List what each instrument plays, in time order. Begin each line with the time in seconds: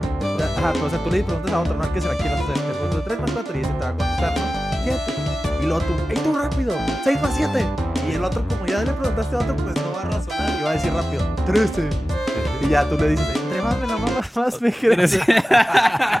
0.03 analog synth bass D2, grand piano C4, kick, closed hi-hat
0.21 analog synth bass G2, violin D5, closed hi-hat
0.39 grand piano D4, violin E5, kick, snare, closed hi-hat
0.57 analog synth bass E2, grand piano C4, violin C5, kick, closed hi-hat
0.75 grand piano C4, violin A4, snare, closed hi-hat
0.93 analog synth bass A1, grand piano D4, closed hi-hat
1.11 kick, closed hi-hat
1.20 analog synth bass G2
1.29 grand piano D4, kick, closed hi-hat
1.47 analog synth bass E2, grand piano E4, snare, closed hi-hat
1.65 analog synth bass D2, grand piano D4, kick, closed hi-hat
1.83 analog synth bass D2, grand piano D4, kick, closed hi-hat, shaker
2.01 violin D5, closed hi-hat
2.19 analog synth bass D2, grand piano E4, violin F5, kick, closed hi-hat
2.37 grand piano F4, violin B4, kick, closed hi-hat, shaker
2.55 analog synth bass D3, grand piano D4, violin D5, snare, closed hi-hat, shaker
2.74 grand piano D4, snare, closed hi-hat
2.83 analog synth bass F2
2.92 kick, closed hi-hat, shaker
3.10 grand piano E4, closed hi-hat, shaker
3.19 analog synth bass D2
3.27 grand piano F4, snare, closed hi-hat
3.46 grand piano D4, snare, closed hi-hat
3.54 analog synth bass D2
3.63 analog synth bass D2, grand piano C4, kick, closed hi-hat, shaker
3.82 analog synth bass E2, closed hi-hat
4.00 grand piano D4, violin G5, kick, closed hi-hat
4.18 analog synth bass D2, grand piano C4, violin F5, kick, closed hi-hat, shaker
4.36 grand piano C4, violin G5, snare, closed hi-hat, shaker
4.54 analog synth bass G1, grand piano D4, closed hi-hat
4.72 violin E5, kick, closed hi-hat, shaker
4.81 analog synth bass E2
4.90 grand piano D4, violin E5, kick, closed hi-hat, shaker
5.08 grand piano E4, snare, closed hi-hat
5.17 analog synth bass D2
5.26 grand piano D4, kick, closed hi-hat
5.44 analog synth bass D2, grand piano D4, violin D5, kick, closed hi-hat, shaker
5.62 closed hi-hat
5.80 analog synth bass D2, grand piano E4, violin C5, kick, closed hi-hat
5.98 grand piano F4, kick, closed hi-hat, shaker
6.16 analog synth bass D3, grand piano D4, snare, closed hi-hat, shaker
6.34 grand piano D4, closed hi-hat
6.43 analog synth bass C2
6.52 kick, snare, closed hi-hat, shaker
6.70 grand piano E4, violin G5, closed hi-hat, shaker
6.79 analog synth bass A1
6.88 grand piano F4, snare, closed hi-hat
7.05 grand piano D4, violin F5, closed hi-hat
7.15 analog synth bass D2
7.23 analog synth bass D2, grand piano C4, violin A5, kick, closed hi-hat, shaker
7.42 analog synth bass G2, closed hi-hat, shaker
7.60 grand piano D4, kick, snare, closed hi-hat
7.78 analog synth bass E2, grand piano C4, kick, closed hi-hat, shaker
7.96 grand piano C4, snare, closed hi-hat, shaker
8.14 analog synth bass A1, grand piano D4, closed hi-hat, shaker
8.32 kick, closed hi-hat
8.42 analog synth bass G2
8.50 grand piano D4, kick, snare, closed hi-hat, shaker
8.68 grand piano E4, snare, closed hi-hat, shaker
8.77 analog synth bass D2
8.86 grand piano D4, kick, closed hi-hat, shaker
9.04 analog synth bass D2, grand piano D4, kick, closed hi-hat, shaker
9.22 closed hi-hat
9.40 analog synth bass D2, grand piano E4, kick, snare, closed hi-hat
9.58 grand piano F4, kick, closed hi-hat, shaker
9.76 analog synth bass D3, grand piano D4, snare, closed hi-hat, shaker
9.94 grand piano D4, closed hi-hat
10.03 analog synth bass F2
10.12 kick, closed hi-hat, shaker
10.30 grand piano E4, violin G5, closed hi-hat, shaker
10.39 analog synth bass D2
10.48 grand piano F4, snare, closed hi-hat
10.66 grand piano D4, violin F5, closed hi-hat
10.75 analog synth bass D2
10.83 analog synth bass D2, grand piano C4, violin E5, kick, closed hi-hat, shaker
11.01 analog synth bass E2, closed hi-hat
11.19 grand piano D4, kick, closed hi-hat
11.37 analog synth bass D2, grand piano C4, kick, closed hi-hat, shaker
11.55 grand piano C4, snare, closed hi-hat, shaker
11.74 analog synth bass G1, grand piano D4, snare, closed hi-hat
11.91 kick, snare, closed hi-hat, shaker
12.01 analog synth bass E2
12.09 grand piano D4, violin C5, kick, closed hi-hat, shaker
12.27 grand piano E4, snare, closed hi-hat
12.37 analog synth bass D2
12.45 grand piano D4, violin A4, kick, closed hi-hat
12.63 analog synth bass D2, grand piano D4, violin D5, kick, closed hi-hat, shaker
12.81 closed hi-hat
12.99 analog synth bass D2, grand piano E4, kick, closed hi-hat
13.17 grand piano F4, violin E5, kick, closed hi-hat, shaker
13.35 analog synth bass D3, grand piano D4, violin D5, snare, closed hi-hat, shaker
13.47 violin C5
13.53 grand piano D4, snare, closed hi-hat
13.60 analog synth bass C2, violin D5
13.71 violin C5, kick, closed hi-hat, shaker
13.83 violin B4
13.88 grand piano E4, closed hi-hat, shaker
13.96 analog synth bass A1, violin A4
14.07 grand piano F4, violin C5, snare, closed hi-hat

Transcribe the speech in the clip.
3 Ya, más 4. Ajá, pero o sea, tú le preguntas a otro, no al que se la quieras hacer. Le Sí. preguntas 3 más 4 y ese te va a contestar, Siete. ¿no? 7. Y luego tú, ¡ey, tú rápido! 6 más 7. Y Sí. el otro, como ya le preguntaste a otro, pues no va a razonar y va a decir rápido, 13. Y ya tú le dices, entre más me la mamas, más me crece.